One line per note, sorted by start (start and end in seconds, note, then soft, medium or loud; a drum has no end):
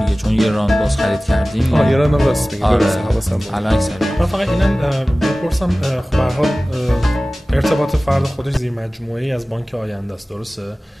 0.07 kick loud
0.07 closed hi-hat medium
0.23 0.34 A#1 medium
0.23 muted hollow-body jazz guitar stroke medium
0.23 closed hi-hat medium
0.38 snare loud
0.54 muted hollow-body jazz guitar stroke medium
0.54 closed hi-hat soft
0.68 0.85 A#3 medium
0.68 0.83 E4 medium
0.68 0.83 A4 medium
0.68 muted picked electric bass stroke soft
0.68 kick loud
0.68 closed hi-hat medium
0.84 0.95 C#2 medium
0.84 muted hollow-body jazz guitar stroke soft
0.84 kick medium
0.84 snare soft
0.84 closed hi-hat soft
0.98 1.15 A#3 medium
0.98 1.14 E4 medium
0.98 1.13 A4 medium
0.98 closed hi-hat loud
1.14 muted picked electric bass stroke soft
1.14 muted hollow-body jazz guitar stroke soft
1.14 closed hi-hat soft
1.28 1.41 C#2 medium
1.28 1.41 A#3 medium
1.28 1.42 E4 medium
1.28 1.42 A4 medium
1.28 kick medium
1.28 closed hi-hat medium
1.45 muted hollow-body jazz guitar stroke soft
1.45 snare soft
1.45 closed hi-hat medium
1.59 1.71 E1 medium
1.59 muted hollow-body jazz guitar stroke soft
1.59 snare medium
1.75 1.86 F#1 medium
1.75 1.88 A#3 medium
1.75 1.89 E4 medium
1.75 1.89 A4 medium
1.75 high tom medium
1.89 muted hollow-body jazz guitar stroke soft
1.89 mid tom medium
2.05 2.16 A#1 medium
2.05 muted hollow-body jazz guitar stroke soft
2.05 floor tom loud
2.19 2.42 B1 medium
2.19 2.47 D#4 medium
2.19 2.47 A4 medium
2.19 2.48 C#5 medium
2.19 kick loud
2.19 closed hi-hat medium
2.50 closed hi-hat medium
2.65 2.77 D#2 medium
2.65 muted hollow-body jazz guitar stroke soft
2.65 kick medium
2.80 3.08 D#4 medium
2.80 3.08 A4 medium
2.80 3.08 C#5 medium
2.80 snare loud
2.80 closed hi-hat medium
3.10 muted hollow-body jazz guitar stroke soft
3.10 muted picked electric bass stroke soft
3.10 kick loud
3.10 closed hi-hat medium
3.26 3.37 F#2 medium
3.26 muted hollow-body jazz guitar stroke soft
3.26 closed hi-hat soft
3.41 closed hi-hat medium
3.56 muted hollow-body jazz guitar stroke soft
3.56 muted picked electric bass stroke soft
3.70 3.83 F#2 medium
3.70 3.87 D#4 medium
3.70 3.86 A4 medium
3.70 3.86 C#5 medium
3.70 kick medium
3.70 closed hi-hat medium
3.87 muted hollow-body jazz guitar stroke soft
3.87 snare soft
4.01 4.21 D#4 medium
4.01 4.22 A4 medium
4.01 4.22 D#5 medium
4.01 muted picked electric bass stroke soft
4.01 snare loud
4.01 closed hi-hat medium
4.17 4.28 F#1 medium
4.17 kick medium
4.31 muted hollow-body jazz guitar stroke soft
4.31 open hi-hat medium
4.47 4.58 A#1 medium
4.47 4.59 D#4 soft
4.47 4.59 A4 medium
4.47 4.59 C#5 medium
4.61 4.84 B1 loud
4.61 4.89 D#4 medium
4.61 4.89 A4 medium
4.61 4.90 C#5 medium
4.61 kick loud
4.61 closed hi-hat medium
4.92 closed hi-hat medium
5.07 5.18 D#2 medium
5.07 muted hollow-body jazz guitar stroke medium
5.07 kick medium
5.21 5.49 D#4 medium
5.21 5.50 A4 medium
5.21 5.50 C#5 medium
5.21 snare loud
5.21 closed hi-hat medium
5.52 muted picked electric bass stroke soft
5.52 muted hollow-body jazz guitar stroke soft
5.52 kick loud
5.52 closed hi-hat medium
5.68 5.79 F#2 medium
5.68 muted hollow-body jazz guitar stroke soft
5.68 snare soft
5.83 closed hi-hat loud
5.98 muted picked electric bass stroke soft
5.98 muted hollow-body jazz guitar stroke soft
6.12 6.24 F#2 medium
6.12 6.29 D#4 medium
6.12 6.28 A4 medium
6.12 6.28 C#5 medium
6.12 kick medium
6.12 closed hi-hat medium
6.29 muted hollow-body jazz guitar stroke soft
6.29 snare soft
6.29 closed hi-hat medium
6.42 6.59 D#4 medium
6.42 6.59 A4 medium
6.42 6.60 D#5 medium
6.42 muted picked electric bass stroke soft
6.42 snare loud
6.42 closed hi-hat medium
6.57 6.69 F#1 medium
6.72 muted hollow-body jazz guitar stroke soft
6.72 open hi-hat medium
6.89 7.03 A1 medium
6.89 7.01 D#4 soft
6.89 7.01 A4 medium
6.89 7.00 C#5 medium
6.89 kick medium
7.03 7.26 B1 medium
7.03 7.15 D4 medium
7.03 7.15 G#4 medium
7.03 7.15 C5 medium
7.03 kick loud
7.03 closed hi-hat medium
7.15 7.31 D#4 medium
7.15 7.31 A4 medium
7.15 7.31 C#5 medium
7.33 closed hi-hat medium
7.49 7.60 D#2 medium
7.49 muted hollow-body jazz guitar stroke soft
7.49 kick medium
7.64 7.91 D#4 medium
7.64 7.92 A4 medium
7.64 7.92 C#5 loud
7.64 snare loud
7.64 closed hi-hat medium
7.94 muted hollow-body jazz guitar stroke soft
7.94 muted picked electric bass stroke soft
7.94 kick loud
7.94 closed hi-hat medium
8.09 8.20 F#2 medium
8.09 muted hollow-body jazz guitar stroke soft
8.09 snare soft
8.09 closed hi-hat soft
8.25 closed hi-hat loud
8.39 muted picked electric bass stroke medium
8.39 muted hollow-body jazz guitar stroke soft
8.54 8.57 F#2 medium
8.54 8.57 D#4 medium
8.54 closed hi-hat medium